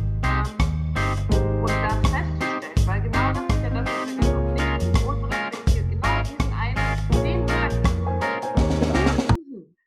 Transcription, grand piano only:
0, 0, Header, 1, 2, 480
1, 0, Start_track
1, 0, Key_signature, -4, "major"
1, 0, Tempo, 725514
1, 873, Time_signature, 4, 2, 24, 8
1, 6189, End_track
2, 0, Start_track
2, 0, Title_t, "Grand piano"
2, 0, Program_c, 0, 0
2, 0, Control_c, 0, 64, 127
2, 0, Note_on_c, 0, 56, 69
2, 0, Note_on_c, 0, 63, 66
2, 0, Note_on_c, 0, 67, 66
2, 0, Note_on_c, 0, 72, 80
2, 839, Note_off_c, 0, 56, 0
2, 845, Note_off_c, 0, 63, 0
2, 851, Note_off_c, 0, 67, 0
2, 855, Note_on_c, 0, 56, 72
2, 858, Note_off_c, 0, 72, 0
2, 867, Note_on_c, 0, 63, 62
2, 880, Note_on_c, 0, 67, 64
2, 894, Note_on_c, 0, 72, 80
2, 2757, Note_off_c, 0, 56, 0
2, 2763, Note_off_c, 0, 63, 0
2, 2770, Note_off_c, 0, 67, 0
2, 2770, Note_on_c, 0, 58, 71
2, 2777, Note_off_c, 0, 72, 0
2, 2784, Note_on_c, 0, 65, 71
2, 2797, Note_on_c, 0, 68, 67
2, 2802, Control_c, 0, 64, 0
2, 2811, Note_on_c, 0, 73, 82
2, 2938, Control_c, 0, 64, 127
2, 4675, Note_off_c, 0, 58, 0
2, 4682, Note_off_c, 0, 65, 0
2, 4688, Note_off_c, 0, 68, 0
2, 4695, Note_off_c, 0, 73, 0
2, 4695, Note_on_c, 0, 58, 74
2, 4707, Note_on_c, 0, 65, 63
2, 4720, Control_c, 0, 64, 0
2, 4720, Note_on_c, 0, 68, 65
2, 4735, Note_on_c, 0, 73, 79
2, 4828, Control_c, 0, 64, 127
2, 4959, Note_off_c, 0, 73, 0
2, 5336, Note_on_c, 0, 80, 61
2, 5342, Note_on_c, 0, 72, 54
2, 5427, Note_off_c, 0, 80, 0
2, 5430, Note_off_c, 0, 72, 0
2, 5433, Note_on_c, 0, 82, 71
2, 5439, Note_on_c, 0, 73, 62
2, 5570, Note_off_c, 0, 82, 0
2, 5573, Note_off_c, 0, 73, 0
2, 5577, Note_on_c, 0, 80, 65
2, 5582, Note_on_c, 0, 72, 55
2, 5643, Note_off_c, 0, 58, 0
2, 5650, Note_off_c, 0, 65, 0
2, 5653, Note_on_c, 0, 58, 72
2, 5657, Note_off_c, 0, 68, 0
2, 5666, Note_on_c, 0, 63, 64
2, 5681, Note_on_c, 0, 67, 59
2, 5682, Control_c, 0, 64, 0
2, 5692, Note_on_c, 0, 73, 78
2, 5781, Control_c, 0, 64, 127
2, 5805, Note_off_c, 0, 80, 0
2, 5808, Note_off_c, 0, 72, 0
2, 6149, Note_on_c, 0, 82, 67
2, 6189, Note_off_c, 0, 58, 0
2, 6189, Note_off_c, 0, 63, 0
2, 6189, Note_off_c, 0, 67, 0
2, 6189, Note_off_c, 0, 73, 0
2, 6189, Note_off_c, 0, 82, 0
2, 6189, End_track
0, 0, End_of_file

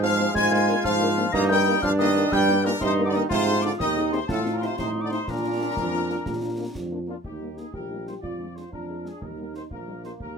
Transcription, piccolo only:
0, 0, Header, 1, 2, 480
1, 0, Start_track
1, 0, Key_signature, -3, "major"
1, 0, Tempo, 328228
1, 513, Time_signature, 6, 3, 24, 8
1, 15177, End_track
2, 0, Start_track
2, 0, Title_t, "Piccolo"
2, 0, Program_c, 0, 72
2, 44, Note_on_c, 0, 89, 108
2, 486, Note_off_c, 0, 89, 0
2, 509, Note_on_c, 0, 92, 116
2, 729, Note_off_c, 0, 92, 0
2, 738, Note_on_c, 0, 92, 108
2, 1191, Note_off_c, 0, 92, 0
2, 1224, Note_on_c, 0, 89, 104
2, 1897, Note_off_c, 0, 89, 0
2, 1932, Note_on_c, 0, 94, 119
2, 2020, Note_off_c, 0, 94, 0
2, 2178, Note_on_c, 0, 91, 117
2, 2630, Note_off_c, 0, 91, 0
2, 2663, Note_on_c, 0, 89, 107
2, 2751, Note_off_c, 0, 89, 0
2, 2903, Note_on_c, 0, 87, 108
2, 3398, Note_on_c, 0, 91, 111
2, 3420, Note_off_c, 0, 87, 0
2, 3877, Note_on_c, 0, 82, 105
2, 3899, Note_off_c, 0, 91, 0
2, 4099, Note_off_c, 0, 82, 0
2, 4108, Note_on_c, 0, 84, 92
2, 4443, Note_off_c, 0, 84, 0
2, 4460, Note_on_c, 0, 86, 89
2, 4516, Note_off_c, 0, 86, 0
2, 4581, Note_on_c, 0, 87, 95
2, 4668, Note_off_c, 0, 87, 0
2, 4815, Note_on_c, 0, 84, 104
2, 5294, Note_on_c, 0, 86, 97
2, 5316, Note_off_c, 0, 84, 0
2, 5523, Note_off_c, 0, 86, 0
2, 5532, Note_on_c, 0, 87, 91
2, 5985, Note_off_c, 0, 87, 0
2, 6024, Note_on_c, 0, 84, 92
2, 6244, Note_off_c, 0, 84, 0
2, 6253, Note_on_c, 0, 81, 93
2, 6341, Note_off_c, 0, 81, 0
2, 6623, Note_on_c, 0, 82, 78
2, 6678, Note_off_c, 0, 82, 0
2, 6730, Note_on_c, 0, 84, 88
2, 6818, Note_off_c, 0, 84, 0
2, 6965, Note_on_c, 0, 84, 82
2, 7330, Note_on_c, 0, 86, 74
2, 7352, Note_off_c, 0, 84, 0
2, 7436, Note_off_c, 0, 86, 0
2, 7444, Note_on_c, 0, 84, 85
2, 7692, Note_on_c, 0, 82, 87
2, 7714, Note_off_c, 0, 84, 0
2, 9858, Note_off_c, 0, 82, 0
2, 15177, End_track
0, 0, End_of_file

